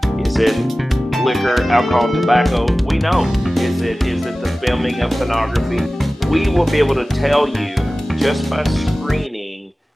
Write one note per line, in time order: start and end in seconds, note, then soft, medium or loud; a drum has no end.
0.03 0.24 C2 loud
0.03 0.38 D#3 loud
0.03 0.38 A#3 medium
0.03 0.38 C4 medium
0.03 0.38 D4 medium
0.03 0.39 G4 loud
0.03 kick loud
0.03 closed hi-hat medium
0.25 kick medium
0.25 closed hi-hat medium
0.35 0.46 C2 medium
0.47 0.82 D#3 medium
0.47 0.82 A#3 medium
0.47 0.82 C4 medium
0.47 0.82 D4 medium
0.47 0.83 F4 medium
0.47 muted slap bass stroke soft
0.47 snare loud
0.47 closed hi-hat medium
0.57 0.68 C3 medium
0.70 closed hi-hat medium
0.79 1.00 C3 medium
0.90 1.43 D#3 medium
0.90 1.43 A#3 medium
0.90 1.43 C4 medium
0.90 1.43 D4 medium
0.90 1.44 G4 medium
0.90 kick loud
0.90 closed hi-hat medium
1.13 1.23 C3 loud
1.13 1.24 A5 medium
1.13 closed hi-hat medium
1.26 1.35 F#5 medium
1.35 1.45 G2 medium
1.35 1.47 G5 loud
1.35 closed hi-hat medium
1.46 1.58 D#5 medium
1.46 muted slap bass stroke soft
1.56 1.78 F2 loud
1.56 1.92 D#3 medium
1.56 1.92 A3 medium
1.56 1.92 C4 medium
1.56 1.92 D4 medium
1.56 1.92 G4 medium
1.56 1.68 C5 medium
1.56 kick loud
1.56 closed hi-hat medium
1.69 1.80 G4 medium
1.79 2.43 A4 medium
1.79 high tom medium
1.90 2.01 F2 medium
2.01 2.36 D#3 medium
2.01 2.37 A3 medium
2.01 2.37 C4 medium
2.01 2.37 D4 medium
2.01 2.37 F4 medium
2.01 muted slap bass stroke soft
2.01 high tom medium
2.13 2.23 F3 medium
2.23 mid tom medium
2.35 2.56 F3 medium
2.45 2.98 D#3 medium
2.45 2.98 A3 medium
2.45 2.98 C4 medium
2.45 2.99 D4 medium
2.45 2.99 G4 loud
2.45 kick loud
2.45 snare medium
2.57 kick medium
2.68 2.78 F3 medium
2.68 kick loud
2.79 kick medium
2.90 3.00 C2 medium
2.90 kick loud
3.01 muted slap bass stroke soft
3.01 floor tom medium
3.11 3.23 F2 loud
3.11 3.46 F3 medium
3.11 3.47 A3 medium
3.11 3.47 C4 medium
3.11 3.47 E4 medium
3.11 3.47 G4 loud
3.11 kick loud
3.11 crash loud
3.23 3.44 C2 medium
3.34 kick medium
3.34 ride medium
3.45 3.87 F2 medium
3.56 3.91 F3 medium
3.56 3.91 A3 medium
3.56 3.92 C4 medium
3.56 3.92 E4 medium
3.56 3.92 G4 medium
3.56 snare loud
3.56 ride medium
3.79 3.90 A#4 medium
3.79 ride medium
3.90 4.02 G#4 medium
3.90 muted slap bass stroke soft
4.00 4.21 F2 medium
4.00 4.53 F3 medium
4.00 4.53 A3 medium
4.00 4.53 C4 medium
4.00 4.53 E4 medium
4.00 4.53 A4 medium
4.00 kick loud
4.00 snare soft
4.00 ride medium
4.13 4.24 C5 medium
4.22 4.33 E5 loud
4.22 ride medium
4.35 4.46 C#5 medium
4.35 muted slap bass stroke soft
4.45 4.55 E2 medium
4.45 4.56 D5 medium
4.45 snare soft
4.45 ride medium
4.58 4.68 F5 medium
4.67 4.78 D#2 loud
4.67 5.02 F3 medium
4.67 5.02 A#3 medium
4.67 5.02 C4 medium
4.67 5.03 C#4 medium
4.67 5.03 G4 medium
4.67 4.79 A5 loud
4.67 kick loud
4.67 ride medium
4.79 4.89 D#2 medium
4.79 4.91 F#5 medium
4.90 5.02 G5 loud
4.90 ride medium
5.01 5.52 A#1 medium
5.01 5.14 A#4 medium
5.11 5.46 F3 medium
5.11 5.47 A#3 medium
5.11 5.47 C4 medium
5.11 5.47 C#4 medium
5.11 5.47 G4 medium
5.11 snare loud
5.11 ride medium
5.16 5.24 C#5 medium
5.27 5.36 F5 medium
5.34 5.46 G5 medium
5.34 ride medium
5.49 5.58 F5 medium
5.55 5.67 D#2 medium
5.55 6.08 F3 medium
5.55 6.08 A#3 medium
5.55 6.08 C4 medium
5.55 6.08 C#4 medium
5.55 5.92 G4 medium
5.55 5.68 D#5 medium
5.55 kick loud
5.55 ride medium
5.67 5.77 A#1 medium
5.72 5.80 D5 medium
5.77 5.88 D#2 loud
5.77 ride medium
5.82 5.91 C#5 medium
5.89 5.99 G4 medium
5.89 muted slap bass stroke soft
6.00 6.10 C#2 medium
6.00 snare soft
6.00 ride medium
6.20 6.32 G#1 medium
6.20 6.56 G#3 medium
6.20 6.57 A#3 medium
6.20 6.57 C4 medium
6.20 6.57 D#4 medium
6.20 6.57 G4 loud
6.20 kick loud
6.20 ride medium
6.33 6.54 D#2 medium
6.45 kick medium
6.45 ride medium
6.55 6.97 G#1 medium
6.66 7.01 G#3 medium
6.66 7.01 A#3 medium
6.66 7.02 C4 medium
6.66 7.02 D#4 medium
6.66 7.02 A#4 medium
6.66 7.10 D5 medium
6.66 snare loud
6.66 ride medium
6.89 ride medium
7.00 muted slap bass stroke soft
7.09 7.31 G#1 loud
7.09 7.62 G#3 medium
7.09 7.62 A#3 medium
7.09 7.63 C4 medium
7.09 7.63 D#4 medium
7.09 7.63 G4 medium
7.09 kick loud
7.09 ride medium
7.14 7.54 D#5 medium
7.33 ride medium
7.44 muted slap bass stroke soft
7.54 7.65 G#2 loud
7.54 7.78 F5 medium
7.54 ride medium
7.76 7.87 G#1 loud
7.76 8.12 F#3 medium
7.76 8.12 A#3 medium
7.76 8.12 C4 medium
7.76 8.12 D#4 medium
7.76 8.12 G#4 medium
7.76 8.00 F#5 medium
7.76 kick loud
7.76 ride medium
7.87 7.98 G#1 medium
7.99 ride medium
8.10 8.61 D#2 medium
8.20 8.56 F#3 medium
8.20 8.56 A#3 medium
8.20 8.56 C4 medium
8.20 8.56 D#4 medium
8.20 8.56 G#4 medium
8.20 snare loud
8.20 ride medium
8.44 snare soft
8.44 ride medium
8.64 8.77 G#1 medium
8.64 9.17 F#3 medium
8.64 9.17 A#3 medium
8.64 9.18 C4 medium
8.64 9.18 D#4 medium
8.64 9.18 A#4 medium
8.64 kick loud
8.64 ride medium
8.75 8.86 D#2 medium
8.87 8.97 G#1 medium
8.87 9.08 F#5 medium
8.87 ride medium
9.09 9.20 F#1 medium
9.09 9.27 D#5 medium
9.09 ride medium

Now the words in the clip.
Is it liquor, alcohol, tobacco? We know. Is it is it the filming of pornography? We will be able to tell you just by screening